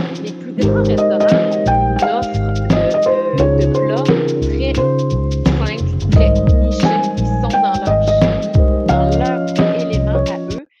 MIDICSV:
0, 0, Header, 1, 6, 480
1, 0, Start_track
1, 0, Key_signature, -4, "major"
1, 0, Tempo, 689655
1, 429, Time_signature, 4, 2, 24, 8
1, 7367, End_track
2, 0, Start_track
2, 0, Title_t, "Felt piano"
2, 0, Program_c, 0, 0
2, 683, Note_on_c, 0, 75, 90
2, 827, Note_off_c, 0, 75, 0
2, 837, Note_on_c, 0, 75, 110
2, 1135, Note_off_c, 0, 75, 0
2, 1166, Note_on_c, 0, 79, 103
2, 1348, Note_off_c, 0, 79, 0
2, 1366, Note_on_c, 0, 79, 72
2, 1395, Note_off_c, 0, 79, 0
2, 1410, Note_on_c, 0, 77, 102
2, 1893, Note_off_c, 0, 77, 0
2, 1897, Note_on_c, 0, 75, 92
2, 2036, Note_off_c, 0, 75, 0
2, 2046, Note_on_c, 0, 75, 94
2, 2124, Note_off_c, 0, 75, 0
2, 2129, Note_on_c, 0, 72, 89
2, 2364, Note_on_c, 0, 73, 91
2, 2366, Note_off_c, 0, 72, 0
2, 2580, Note_off_c, 0, 73, 0
2, 2607, Note_on_c, 0, 72, 85
2, 2822, Note_off_c, 0, 72, 0
2, 2846, Note_on_c, 0, 70, 79
2, 3289, Note_off_c, 0, 70, 0
2, 3324, Note_on_c, 0, 72, 74
2, 4008, Note_off_c, 0, 72, 0
2, 4288, Note_on_c, 0, 75, 90
2, 4731, Note_off_c, 0, 75, 0
2, 4765, Note_on_c, 0, 80, 98
2, 5243, Note_on_c, 0, 79, 99
2, 5251, Note_off_c, 0, 80, 0
2, 5477, Note_on_c, 0, 75, 89
2, 5483, Note_off_c, 0, 79, 0
2, 5610, Note_off_c, 0, 75, 0
2, 5620, Note_on_c, 0, 75, 92
2, 6189, Note_on_c, 0, 77, 95
2, 6206, Note_off_c, 0, 75, 0
2, 6641, Note_off_c, 0, 77, 0
2, 6669, Note_on_c, 0, 75, 82
2, 7062, Note_on_c, 0, 73, 71
2, 7072, Note_off_c, 0, 75, 0
2, 7367, Note_off_c, 0, 73, 0
2, 7367, End_track
3, 0, Start_track
3, 0, Title_t, "Tine electric piano"
3, 0, Program_c, 1, 4
3, 0, Control_c, 1, 64, 127
3, 0, Note_on_c, 1, 53, 66
3, 0, Note_on_c, 1, 61, 60
3, 0, Note_on_c, 1, 63, 62
3, 0, Note_on_c, 1, 65, 57
3, 0, Note_on_c, 1, 72, 73
3, 386, Note_off_c, 1, 53, 0
3, 396, Note_off_c, 1, 61, 0
3, 398, Note_on_c, 1, 56, 77
3, 405, Note_off_c, 1, 63, 0
3, 415, Note_off_c, 1, 65, 0
3, 417, Note_on_c, 1, 63, 75
3, 425, Note_off_c, 1, 72, 0
3, 435, Note_on_c, 1, 67, 74
3, 437, Control_c, 1, 64, 0
3, 453, Note_on_c, 1, 70, 70
3, 474, Note_on_c, 1, 72, 86
3, 553, Control_c, 1, 64, 127
3, 2306, Note_off_c, 1, 56, 0
3, 2315, Note_off_c, 1, 63, 0
3, 2315, Note_on_c, 1, 49, 63
3, 2324, Note_off_c, 1, 67, 0
3, 2333, Note_off_c, 1, 70, 0
3, 2335, Note_on_c, 1, 61, 57
3, 2344, Note_off_c, 1, 72, 0
3, 2353, Note_on_c, 1, 63, 60
3, 2359, Control_c, 1, 64, 0
3, 2373, Note_on_c, 1, 65, 61
3, 2393, Note_on_c, 1, 68, 73
3, 2470, Control_c, 1, 64, 127
3, 4224, Note_off_c, 1, 49, 0
3, 4234, Note_off_c, 1, 61, 0
3, 4238, Note_on_c, 1, 56, 66
3, 4243, Note_off_c, 1, 63, 0
3, 4253, Note_off_c, 1, 65, 0
3, 4260, Note_on_c, 1, 63, 60
3, 4263, Note_off_c, 1, 68, 0
3, 4277, Control_c, 1, 64, 0
3, 4277, Note_on_c, 1, 55, 59
3, 4296, Note_on_c, 1, 70, 59
3, 4315, Note_on_c, 1, 72, 74
3, 4396, Control_c, 1, 64, 127
3, 5906, Note_off_c, 1, 56, 0
3, 5916, Note_off_c, 1, 63, 0
3, 5925, Note_off_c, 1, 55, 0
3, 5935, Note_off_c, 1, 70, 0
3, 5941, Note_on_c, 1, 56, 49
3, 5944, Note_off_c, 1, 72, 0
3, 5953, Note_on_c, 1, 63, 47
3, 5960, Note_on_c, 1, 67, 45
3, 5969, Note_on_c, 1, 70, 44
3, 5980, Note_on_c, 1, 72, 59
3, 6164, Note_on_c, 1, 53, 67
3, 6185, Note_off_c, 1, 56, 0
3, 6185, Note_on_c, 1, 61, 64
3, 6191, Note_off_c, 1, 63, 0
3, 6195, Note_off_c, 1, 67, 0
3, 6198, Control_c, 1, 64, 0
3, 6199, Note_off_c, 1, 70, 0
3, 6203, Note_on_c, 1, 65, 59
3, 6204, Note_off_c, 1, 72, 0
3, 6221, Note_on_c, 1, 73, 65
3, 6241, Note_on_c, 1, 75, 76
3, 6315, Control_c, 1, 64, 127
3, 7367, Note_off_c, 1, 53, 0
3, 7367, Note_off_c, 1, 61, 0
3, 7367, Note_off_c, 1, 65, 0
3, 7367, Note_off_c, 1, 73, 0
3, 7367, Note_off_c, 1, 75, 0
3, 7367, End_track
4, 0, Start_track
4, 0, Title_t, "Fingered electric bass"
4, 0, Program_c, 2, 33
4, 437, Note_on_c, 2, 32, 112
4, 640, Note_off_c, 2, 32, 0
4, 1154, Note_on_c, 2, 34, 95
4, 1359, Note_off_c, 2, 34, 0
4, 1631, Note_on_c, 2, 32, 88
4, 1968, Note_off_c, 2, 32, 0
4, 2358, Note_on_c, 2, 37, 104
4, 2561, Note_off_c, 2, 37, 0
4, 3074, Note_on_c, 2, 37, 82
4, 3318, Note_on_c, 2, 49, 95
4, 3329, Note_off_c, 2, 37, 0
4, 3562, Note_on_c, 2, 37, 81
4, 3572, Note_off_c, 2, 49, 0
4, 3763, Note_off_c, 2, 37, 0
4, 3798, Note_on_c, 2, 37, 88
4, 3925, Note_off_c, 2, 37, 0
4, 4037, Note_on_c, 2, 29, 82
4, 4164, Note_off_c, 2, 29, 0
4, 4188, Note_on_c, 2, 31, 85
4, 4261, Note_off_c, 2, 31, 0
4, 4272, Note_on_c, 2, 32, 101
4, 4478, Note_off_c, 2, 32, 0
4, 4993, Note_on_c, 2, 34, 78
4, 5198, Note_off_c, 2, 34, 0
4, 5479, Note_on_c, 2, 32, 94
4, 5812, Note_off_c, 2, 32, 0
4, 6194, Note_on_c, 2, 37, 103
4, 6398, Note_off_c, 2, 37, 0
4, 6913, Note_on_c, 2, 36, 96
4, 7118, Note_off_c, 2, 36, 0
4, 7367, End_track
5, 0, Start_track
5, 0, Title_t, "Muted fingered electric bass strokes"
5, 1543, Note_on_c, 9, 29, 45
5, 1613, Note_off_c, 9, 29, 0
5, 5393, Note_on_c, 9, 29, 44
5, 5463, Note_off_c, 9, 29, 0
5, 7307, Note_on_c, 9, 29, 45
5, 7367, Note_off_c, 9, 29, 0
5, 7367, End_track
6, 0, Start_track
6, 0, Title_t, "Drums"
6, 103, Note_on_c, 9, 82, 46
6, 173, Note_off_c, 9, 82, 0
6, 185, Note_on_c, 9, 82, 48
6, 255, Note_off_c, 9, 82, 0
6, 428, Note_on_c, 9, 42, 60
6, 428, Note_on_c, 9, 82, 60
6, 497, Note_off_c, 9, 42, 0
6, 497, Note_off_c, 9, 82, 0
6, 589, Note_on_c, 9, 82, 49
6, 659, Note_off_c, 9, 82, 0
6, 678, Note_on_c, 9, 82, 49
6, 748, Note_off_c, 9, 82, 0
6, 837, Note_on_c, 9, 82, 39
6, 894, Note_off_c, 9, 82, 0
6, 894, Note_on_c, 9, 42, 61
6, 894, Note_on_c, 9, 82, 61
6, 916, Note_on_c, 9, 38, 106
6, 964, Note_off_c, 9, 42, 0
6, 964, Note_off_c, 9, 82, 0
6, 985, Note_off_c, 9, 38, 0
6, 1055, Note_on_c, 9, 82, 41
6, 1125, Note_off_c, 9, 82, 0
6, 1155, Note_on_c, 9, 82, 48
6, 1224, Note_off_c, 9, 82, 0
6, 1384, Note_on_c, 9, 42, 64
6, 1384, Note_on_c, 9, 82, 65
6, 1454, Note_off_c, 9, 42, 0
6, 1454, Note_off_c, 9, 82, 0
6, 1549, Note_on_c, 9, 82, 44
6, 1619, Note_off_c, 9, 82, 0
6, 1629, Note_on_c, 9, 82, 41
6, 1699, Note_off_c, 9, 82, 0
6, 1779, Note_on_c, 9, 82, 47
6, 1849, Note_off_c, 9, 82, 0
6, 1880, Note_on_c, 9, 38, 97
6, 1880, Note_on_c, 9, 42, 70
6, 1880, Note_on_c, 9, 82, 72
6, 1950, Note_off_c, 9, 38, 0
6, 1950, Note_off_c, 9, 42, 0
6, 1950, Note_off_c, 9, 82, 0
6, 2023, Note_on_c, 9, 82, 46
6, 2093, Note_off_c, 9, 82, 0
6, 2105, Note_on_c, 9, 82, 50
6, 2175, Note_off_c, 9, 82, 0
6, 2352, Note_on_c, 9, 42, 58
6, 2352, Note_on_c, 9, 82, 59
6, 2421, Note_off_c, 9, 42, 0
6, 2421, Note_off_c, 9, 82, 0
6, 2512, Note_on_c, 9, 82, 46
6, 2581, Note_off_c, 9, 82, 0
6, 2605, Note_on_c, 9, 82, 48
6, 2675, Note_off_c, 9, 82, 0
6, 2763, Note_on_c, 9, 82, 41
6, 2822, Note_off_c, 9, 82, 0
6, 2822, Note_on_c, 9, 42, 63
6, 2822, Note_on_c, 9, 82, 66
6, 2844, Note_on_c, 9, 38, 97
6, 2892, Note_off_c, 9, 42, 0
6, 2892, Note_off_c, 9, 82, 0
6, 2913, Note_off_c, 9, 38, 0
6, 2980, Note_on_c, 9, 82, 43
6, 3049, Note_off_c, 9, 82, 0
6, 3078, Note_on_c, 9, 82, 45
6, 3147, Note_off_c, 9, 82, 0
6, 3302, Note_on_c, 9, 42, 63
6, 3302, Note_on_c, 9, 82, 60
6, 3372, Note_off_c, 9, 42, 0
6, 3372, Note_off_c, 9, 82, 0
6, 3470, Note_on_c, 9, 82, 44
6, 3540, Note_off_c, 9, 82, 0
6, 3549, Note_on_c, 9, 82, 41
6, 3618, Note_off_c, 9, 82, 0
6, 3696, Note_on_c, 9, 82, 42
6, 3765, Note_off_c, 9, 82, 0
6, 3797, Note_on_c, 9, 38, 103
6, 3797, Note_on_c, 9, 42, 72
6, 3797, Note_on_c, 9, 82, 71
6, 3867, Note_off_c, 9, 38, 0
6, 3867, Note_off_c, 9, 42, 0
6, 3867, Note_off_c, 9, 82, 0
6, 3938, Note_on_c, 9, 82, 44
6, 4008, Note_off_c, 9, 82, 0
6, 4020, Note_on_c, 9, 82, 50
6, 4090, Note_off_c, 9, 82, 0
6, 4177, Note_on_c, 9, 82, 47
6, 4246, Note_off_c, 9, 82, 0
6, 4260, Note_on_c, 9, 42, 61
6, 4260, Note_on_c, 9, 82, 59
6, 4269, Note_on_c, 9, 36, 105
6, 4330, Note_off_c, 9, 42, 0
6, 4330, Note_off_c, 9, 82, 0
6, 4338, Note_off_c, 9, 36, 0
6, 4422, Note_on_c, 9, 82, 47
6, 4492, Note_off_c, 9, 82, 0
6, 4504, Note_on_c, 9, 36, 98
6, 4513, Note_on_c, 9, 82, 49
6, 4574, Note_off_c, 9, 36, 0
6, 4583, Note_off_c, 9, 82, 0
6, 4672, Note_on_c, 9, 82, 41
6, 4732, Note_off_c, 9, 82, 0
6, 4732, Note_on_c, 9, 42, 65
6, 4732, Note_on_c, 9, 82, 61
6, 4753, Note_on_c, 9, 38, 101
6, 4801, Note_off_c, 9, 42, 0
6, 4801, Note_off_c, 9, 82, 0
6, 4823, Note_off_c, 9, 38, 0
6, 4893, Note_on_c, 9, 82, 41
6, 4963, Note_off_c, 9, 82, 0
6, 4992, Note_on_c, 9, 82, 47
6, 5062, Note_off_c, 9, 82, 0
6, 5222, Note_on_c, 9, 42, 66
6, 5222, Note_on_c, 9, 82, 65
6, 5291, Note_off_c, 9, 42, 0
6, 5291, Note_off_c, 9, 82, 0
6, 5388, Note_on_c, 9, 82, 44
6, 5458, Note_off_c, 9, 82, 0
6, 5468, Note_on_c, 9, 82, 43
6, 5538, Note_off_c, 9, 82, 0
6, 5617, Note_on_c, 9, 82, 48
6, 5687, Note_off_c, 9, 82, 0
6, 5718, Note_on_c, 9, 42, 65
6, 5718, Note_on_c, 9, 82, 73
6, 5719, Note_on_c, 9, 38, 105
6, 5788, Note_off_c, 9, 38, 0
6, 5788, Note_off_c, 9, 42, 0
6, 5788, Note_off_c, 9, 82, 0
6, 5862, Note_on_c, 9, 82, 47
6, 5931, Note_off_c, 9, 82, 0
6, 5941, Note_on_c, 9, 82, 49
6, 5951, Note_on_c, 9, 36, 82
6, 6010, Note_off_c, 9, 82, 0
6, 6021, Note_off_c, 9, 36, 0
6, 6183, Note_on_c, 9, 42, 59
6, 6183, Note_on_c, 9, 82, 56
6, 6253, Note_off_c, 9, 42, 0
6, 6253, Note_off_c, 9, 82, 0
6, 6345, Note_on_c, 9, 82, 52
6, 6414, Note_off_c, 9, 82, 0
6, 6437, Note_on_c, 9, 82, 47
6, 6507, Note_off_c, 9, 82, 0
6, 6595, Note_on_c, 9, 82, 40
6, 6651, Note_off_c, 9, 82, 0
6, 6651, Note_on_c, 9, 42, 62
6, 6651, Note_on_c, 9, 82, 61
6, 6673, Note_on_c, 9, 38, 96
6, 6721, Note_off_c, 9, 42, 0
6, 6721, Note_off_c, 9, 82, 0
6, 6742, Note_off_c, 9, 38, 0
6, 6815, Note_on_c, 9, 82, 41
6, 6885, Note_off_c, 9, 82, 0
6, 6909, Note_on_c, 9, 82, 48
6, 6979, Note_off_c, 9, 82, 0
6, 7142, Note_on_c, 9, 42, 67
6, 7142, Note_on_c, 9, 82, 65
6, 7211, Note_off_c, 9, 42, 0
6, 7211, Note_off_c, 9, 82, 0
6, 7311, Note_on_c, 9, 82, 44
6, 7367, Note_off_c, 9, 82, 0
6, 7367, End_track
0, 0, End_of_file